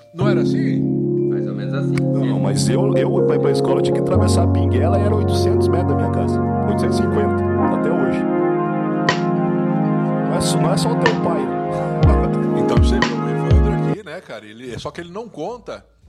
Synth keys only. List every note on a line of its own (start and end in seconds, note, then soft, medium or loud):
0.21 4.11 C#3 medium
0.21 4.12 G#3 medium
0.21 2.65 C4 medium
0.25 2.66 D#4 medium
0.25 2.66 F4 medium
2.94 3.17 C5 medium
3.19 3.42 A#4 medium
3.44 3.66 G#4 medium
3.68 3.91 F4 medium
3.92 4.18 C#4 medium
4.14 7.55 F#2 medium
4.14 7.56 G#3 medium
4.14 4.23 A3 soft
4.19 7.58 C#4 medium
4.19 7.58 F4 medium
4.24 7.60 A#3 medium
7.59 11.49 G#3 medium
7.59 11.50 C4 medium
7.59 11.51 D#4 medium
7.64 11.52 F4 medium
12.01 13.94 D#3 medium
12.01 12.09 F#3 soft
12.01 13.94 A#3 medium
12.05 13.94 G#3 medium
12.05 13.94 C#4 medium
12.05 13.94 F4 medium